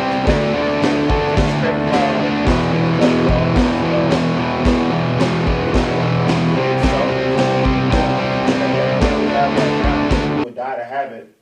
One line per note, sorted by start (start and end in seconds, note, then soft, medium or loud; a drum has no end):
0.00 0.24 C3 medium
0.00 0.25 G3 medium
0.00 0.25 C4 medium
0.26 0.53 D3 loud
0.26 0.54 A3 loud
0.26 0.55 D4 loud
0.26 kick loud
0.26 snare loud
0.26 crash medium
0.54 0.81 D3 loud
0.54 0.82 A3 medium
0.54 0.83 D4 loud
0.82 1.08 D3 loud
0.82 1.09 A3 loud
0.82 1.10 D4 loud
0.82 snare loud
0.82 crash medium
1.09 1.35 D3 medium
1.09 1.36 A3 loud
1.09 1.37 D4 medium
1.09 kick medium
1.36 1.62 D3 loud
1.36 1.63 A3 loud
1.36 1.64 D4 loud
1.36 kick loud
1.36 snare loud
1.36 crash medium
1.63 1.90 D3 medium
1.63 1.91 A3 medium
1.63 1.92 D4 loud
1.91 2.17 D3 medium
1.91 2.18 A3 loud
1.91 2.19 D4 loud
1.91 snare loud
1.91 crash medium
2.19 2.44 D3 medium
2.19 2.45 A3 loud
2.19 2.45 D4 loud
2.44 2.71 E2 loud
2.44 2.72 B2 loud
2.44 2.74 E3 loud
2.44 kick loud
2.44 snare loud
2.44 crash medium
2.72 2.98 E2 loud
2.72 2.99 B2 medium
2.72 3.00 E3 medium
2.99 3.26 E2 loud
2.99 3.27 B2 loud
2.99 3.28 E3 loud
2.99 snare loud
2.99 crash medium
3.27 3.53 E2 medium
3.27 3.55 B2 medium
3.27 3.57 E3 loud
3.27 kick medium
3.55 3.81 E2 loud
3.55 3.82 B2 medium
3.55 3.84 E3 loud
3.55 kick loud
3.55 snare loud
3.55 crash medium
3.82 4.08 E2 medium
3.82 4.10 B2 loud
3.82 4.11 E3 loud
4.09 4.35 E2 medium
4.09 4.37 B2 loud
4.09 4.39 E3 medium
4.09 snare loud
4.09 crash medium
4.37 4.63 E2 medium
4.37 4.64 B2 loud
4.37 4.66 E3 loud
4.64 4.90 E2 loud
4.64 4.91 B2 loud
4.64 4.93 E3 loud
4.64 kick loud
4.64 snare loud
4.64 crash medium
4.91 5.17 E2 medium
4.91 5.18 B2 loud
4.91 5.20 E3 loud
5.19 5.45 E2 loud
5.19 5.46 B2 loud
5.19 5.48 E3 loud
5.19 snare loud
5.19 crash medium
5.47 5.72 E2 medium
5.47 5.73 B2 medium
5.47 5.74 E3 medium
5.47 kick medium
5.73 5.99 E2 loud
5.73 6.00 B2 loud
5.73 6.01 E3 loud
5.73 kick loud
5.73 snare loud
5.73 crash medium
6.00 6.26 E2 medium
6.00 6.28 B2 medium
6.00 6.28 E3 medium
6.27 6.54 E2 medium
6.27 6.54 B2 loud
6.27 6.55 E3 loud
6.27 snare loud
6.27 crash medium
6.55 6.81 C3 medium
6.55 6.82 G3 loud
6.55 6.83 C4 loud
6.82 7.08 C3 loud
6.82 7.09 G3 loud
6.82 7.10 C4 loud
6.82 kick loud
6.82 snare loud
6.82 crash medium
7.09 7.35 C3 loud
7.09 7.36 G3 medium
7.09 7.37 C4 loud
7.36 7.62 C3 loud
7.36 7.63 G3 loud
7.36 7.64 C4 loud
7.36 snare loud
7.36 crash medium
7.64 7.89 C3 medium
7.64 7.90 G3 medium
7.64 7.91 C4 medium
7.64 kick medium
7.91 8.17 C3 loud
7.91 8.18 G3 loud
7.91 8.19 C4 loud
7.91 kick loud
7.91 snare loud
7.91 crash medium
8.18 8.44 C3 loud
8.18 8.45 G3 medium
8.18 8.46 C4 loud
8.45 8.72 C3 loud
8.45 8.73 G3 loud
8.45 8.73 C4 loud
8.45 snare loud
8.45 crash medium
8.73 8.99 C3 medium
8.73 9.00 G3 medium
8.73 9.00 C4 loud
9.00 9.27 D3 loud
9.00 9.28 A3 loud
9.00 9.28 D4 loud
9.00 kick loud
9.00 snare loud
9.00 crash medium
9.28 9.54 D3 medium
9.28 9.55 A3 loud
9.28 9.55 D4 loud
9.55 9.81 D3 loud
9.55 9.82 A3 loud
9.55 9.82 D4 loud
9.55 snare loud
9.55 crash medium
9.82 10.08 D3 medium
9.82 10.09 A3 medium
9.82 10.10 D4 loud
9.82 kick medium
10.09 10.36 D3 loud
10.09 10.37 A3 loud
10.09 10.38 D4 loud
10.09 kick loud
10.09 snare loud
10.09 crash medium
10.37 10.44 D3 medium
10.37 10.44 A3 loud
10.37 10.44 D4 medium